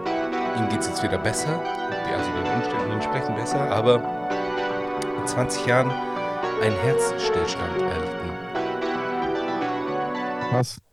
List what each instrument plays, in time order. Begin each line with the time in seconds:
0.06 picked electric bass B1, synth keys B2 E4 F#4 G4 B4 F#5, analog synth pad E3 G3 B3 E4 F#5
0.32 synth keys E4 F#4 G4 B4 F#5
0.46 picked electric bass B1
0.72 picked electric bass D2
0.99 picked electric bass B1
1.38 picked electric bass A1, synth keys B5
1.65 synth keys F#5 G5
1.78 synth keys G5
1.92 picked electric bass A#1, synth keys D5 A5
2.05 synth keys B5
2.18 picked electric bass B1, synth keys B2 D4 F#4 A4 B4 F#5, analog synth pad D3 F#3 A3 F#5
2.31 analog polysynth A3 A4
2.44 synth keys D4 F#4 A4 B4 A5
2.58 picked electric bass B1, analog polysynth B3 B4
2.71 analog polysynth B3 B4
2.84 picked electric bass A1
2.98 analog polysynth A3 A4
3.11 picked electric bass B1
3.51 picked electric bass E2, analog polysynth F#3 F#4
3.77 picked electric bass D2
4.04 picked electric bass A#1
4.30 picked electric bass B1, synth keys B2 D4 F#4 G4 B4 F#5, analog synth pad D3 G3 B3 B4
4.57 synth keys D4 F#4 G4 B4 F#5
4.70 picked electric bass B1
4.97 picked electric bass D2
5.24 picked electric bass B1
5.63 picked electric bass A1, synth keys B5
5.90 synth keys G5
6.16 picked electric bass A#1, synth keys D5
6.43 picked electric bass B1, synth keys B2 F#4 A#4 C#5, analog synth pad C#3 F#3 A#3 A#4 F#5
6.56 analog polysynth A3 A4
6.69 synth keys F#4 A#4 C#5
6.83 picked electric bass B1, analog polysynth A#3 A#4
6.96 analog polysynth A#3 A#4
7.09 picked electric bass A#1
7.23 analog polysynth A3 A4
7.36 picked electric bass A#1
7.75 picked electric bass C#2, analog polysynth F#3 F#4
8.02 picked electric bass A#1
8.29 picked electric bass A#1
8.55 picked electric bass B1, synth keys B2 E4 F#4 G4 B4 F#5, analog synth pad E3 G3 B3 E4
8.81 synth keys E4 F#4 G4 B4 F#5
8.95 picked electric bass B1
9.08 synth keys F#5
9.22 picked electric bass D2, synth keys G5
9.35 synth keys D5 A5
9.48 picked electric bass B1, synth keys E5 B5
9.61 picked electric bass B1, synth keys B2 D4 F#4 B4 C#5 F#5, analog synth pad D3 F#3 C#5
9.88 picked electric bass D2, synth keys F#5
10.15 synth keys A5 B5
10.41 picked electric bass A#1, synth keys A5 B5
10.54 synth keys F#5